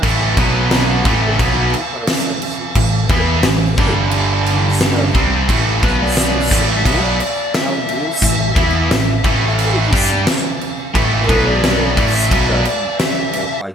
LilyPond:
<<
  \new Staff \with { instrumentName = "Lead electric guitar" } { \time 4/4 \key a \minor \tempo 4 = 88 r1 | r1 | r8 b'16 d''4 e''8 d''16 d''8 e''4~ | e''2 r2 |
r8 b'16 d''4 e''8 d''16 d''8 e''4 | }
  \new Staff \with { instrumentName = "Distorted electric guitar" } { \clef bass \time 4/4 \key a \minor <a, e a>8 <b, fis b>4 <a, e a>8 <b, fis b>8 r4. | <a, e>8 <e b e'>8 <a, e>8 <g, d g>2 <c g c'>8 | <a, e a>8 <b, fis b>4 <a, e a>8 <b, fis b>8 r4. | <a, e>8 <e b e'>8 <a, e>8 <a, e a>4 <g d' g'>8 r4 |
<a, e a>8 <b, fis b>4 <a, e a>8 <b, fis b>8 r4. | }
  \new Staff \with { instrumentName = "Overdriven electric guitar" } { \clef bass \time 4/4 \key a \minor <a, e a>8 <b, fis b>4 <a, e a>8 <b, fis b>8 r4. | <a, e>8 <e b e'>8 <a, e>8 <g, d g>2 <c g c'>8 | <a, e a>8 <b, fis b>4 <a, e a>8 <b, fis b>8 r4. | <a, e>8 <e b e'>8 <a, e>8 <a, e a>4 <g d' g'>8 r4 |
<a, e a>8 <b, fis b>4 <a, e a>8 <b, fis b>8 r4. | }
  \new Staff \with { instrumentName = "Picked electric bass" } { \clef bass \time 4/4 \key a \minor a,,8 b,,4 a,,8 b,,8 r4. | a,,8 e,8 a,,8 g,,2 c,8 | a,,8 b,,4 a,,8 b,,8 r4. | a,,8 e,8 a,,8 a,,4 g,8 r4 |
a,,8 b,,4 a,,8 b,,8 r4. | }
  \new DrumStaff \with { instrumentName = "Drums" } \drummode { \time 4/4 <cymc bd>8 <cymc bd>8 <cymc sn>8 <cymc bd>8 <cymc bd>8 cymc8 <cymc sn>8 cymc8 | <cymc bd>8 <cymc bd>8 <cymc sn>8 <cymc bd>8 cymc8 cymc8 <cymc sn>8 <cymc bd>8 | <cymc bd>8 <cymc bd>8 <cymc sn>8 <cymc bd>8 <cymc bd>8 cymc8 <cymc sn>8 cymc8 | <cymc bd>8 <cymc bd>8 <cymc sn>8 <cymc bd>8 cymc8 <cymc bd>8 <cymc sn>8 cymc8 |
<cymc bd>8 <cymc bd>8 <cymc sn>8 <cymc bd>8 <cymc bd>8 cymc8 <cymc sn>8 cymc8 | }
>>